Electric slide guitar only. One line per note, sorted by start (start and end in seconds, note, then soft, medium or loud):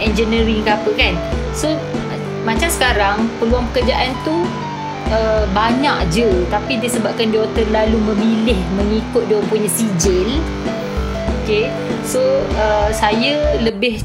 0.70 0.85 E5 loud
0.85 1.00 B4 loud
1.01 1.16 A4 medium
1.16 1.31 E5 loud
1.31 1.47 B4 loud
1.47 1.62 A4 medium
1.65 1.79 E5 medium
1.80 1.95 B4 medium
1.98 2.27 A4 medium
2.26 3.47 G4 loud
3.82 3.97 B5 loud
4.14 4.29 B5 medium
4.31 4.44 A5 medium
4.45 4.60 B5 loud
4.62 4.76 A#5 loud
4.77 4.91 A5 loud
4.94 5.08 G5 medium
5.73 5.86 E5 loud
5.86 6.01 B4 loud
6.02 6.16 A4 medium
6.18 6.32 E5 loud
6.33 6.47 B4 medium
6.49 6.63 A4 medium
6.67 6.80 E5 medium
6.82 6.95 B4 medium
6.98 7.26 A4 medium
7.30 8.48 G4 loud
10.67 10.81 E5 loud
10.81 10.96 B4 loud
10.97 11.12 A4 medium
11.15 11.28 E5 loud
11.32 11.45 B4 medium
11.46 11.59 A4 medium
11.63 11.75 E5 loud
11.78 11.91 B4 loud
11.93 12.21 A4 loud
12.25 12.52 G4 loud
12.56 12.69 A5 medium
12.70 12.83 A5 medium
12.86 12.99 E5 loud
13.00 13.14 A5 loud
13.16 13.29 E5 loud
13.31 13.45 D5 loud
13.46 13.59 E5 medium
13.61 13.69 D5 medium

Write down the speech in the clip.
engineering ke apa kan. So Macam sekarang Peluang pekerjaan tu uh, Banyak je Tapi disebabkan dia terlalu memilih Mengikut dia punya sijil Okay. So uh, saya lebih